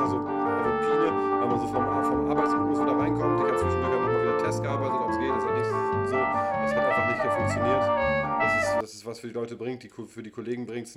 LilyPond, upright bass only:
\new Staff \with { instrumentName = "Upright bass" } { \clef bass \time 7/8 \tempo 4 = 143 g,,4. d,4 g,,4 | g,,4. d,4 g,,4 | bes,,4. f,4 bes,,4 | a,,4. e,4 a,,4 |
g,,4. d,4 g,,4 | g,,4. d,4 g,,4 | }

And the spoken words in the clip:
noch so, er wird Pine, weil man so vom, vom Arbeitsrhythmus wieder reinkommt. Ich habe zwischendurch halt nochmal wieder Test gearbeitet, ob es geht. Das hat nicht so, das hat einfach nicht funktioniert. Das ist, das ist was für die Leute bringt, die, für die Kollegen bringt es